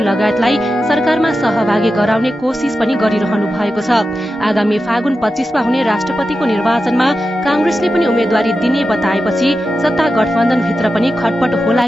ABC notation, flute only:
X:1
M:6/8
L:1/8
Q:3/8=52
K:Ebm
V:1 name="Flute"
e g2 f2 z | e3 z2 e | g b2 a2 g | a f2 e2 d |
e f2 e2 d |]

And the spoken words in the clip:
लगायतलाई सरकारमा सहभागी गराउने कोशिश पनि गरिरहनु भएको छ। आगामी फागुन पच्चीसमा हुने राष्ट्रपतिको निर्वाचनमा कांग्रेसले पनि उम्मेद्वारी दिने बताएपछि सत्ता गठबन्धनभित्र पनि खटपट होला